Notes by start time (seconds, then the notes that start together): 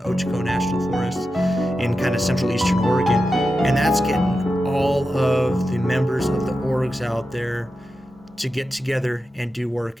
0.04 F#1 F#2 C#5
0.26 A3 C#4 F#4
0.48 F#1 F#2 A5
0.72 A3 C#4 F#4
0.93 F#1 F#2 F#5
1.15 A3 C#4 F#4
1.35 F#1 F#2 E5
1.56 B3 D4 F#4
1.79 F#1 F#2
1.99 B3 D4 F#4 D5
2.21 F#1 F#2
2.42 B3 D4 F#4
2.61 F#1 F#2 B5
2.83 A3 C#4 A4 A5
3.06 B0 B1 G#5
3.32 B3 D4 A4 F#5
3.59 C#1 C#2 F5
3.85 B3 D4 G#4 G#5
4.13 F#1 F#2 F#5
4.45 A3 C#4 A4
4.80 F#1 F#2
5.14 A3 C#4 A4
5.48 F#1 F#2
5.83 A3 C#4 A4
6.19 F#1 C#2 F#3 A3 C#4 F#4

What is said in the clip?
Ochoco National Forest in kind of central eastern Oregon, and that's getting all of the members of the orgs out there to get together and do work.